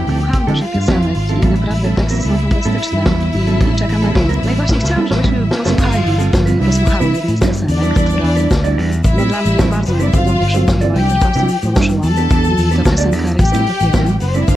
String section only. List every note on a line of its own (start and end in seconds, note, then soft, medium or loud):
0.00 0.57 G4 medium
0.00 0.57 G5 medium
0.62 1.42 F4 medium
0.62 1.41 F5 medium
1.43 5.74 E4 medium
1.43 5.75 E5 medium
5.78 6.32 F4 medium
5.78 6.32 F5 medium
6.59 7.40 E4 medium
6.59 7.40 E5 loud
7.69 8.75 D4 loud
7.69 8.75 D5 loud
9.04 9.79 E4 medium
9.04 9.79 E5 loud
9.86 9.93 B3 medium
9.86 9.93 B4 medium
9.94 10.00 C4 medium
9.94 10.00 C5 medium
10.00 10.07 D4 medium
10.00 10.07 D5 medium
10.06 10.13 E4 medium
10.06 10.13 E5 loud
10.14 10.67 F4 medium
10.14 10.67 F5 loud
10.95 11.75 G4 loud
10.95 11.75 G5 loud
12.03 13.10 A4 loud
12.03 13.10 A5 loud
13.39 14.14 G4 medium
13.39 14.14 G5 medium
14.21 14.28 B3 medium
14.21 14.28 B4 medium
14.28 14.35 C4 medium
14.28 14.35 C5 medium
14.35 14.42 D4 medium
14.35 14.42 D5 medium
14.42 14.48 E4 medium
14.42 14.48 E5 medium
14.48 14.55 F4 medium
14.48 14.55 F5 loud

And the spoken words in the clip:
Słuchałam waszych piosenek i naprawdę teksty są fantastyczne i, i czekam na więcej. No i właśnie chciałam, żebyśmy posłuchali yy, i posłuchały jednej z piosenek, która no dla mnie bardzo do mnie przemówiła i też bardzo mnie poruszyła. I to piosenka Ryjskie Papiery.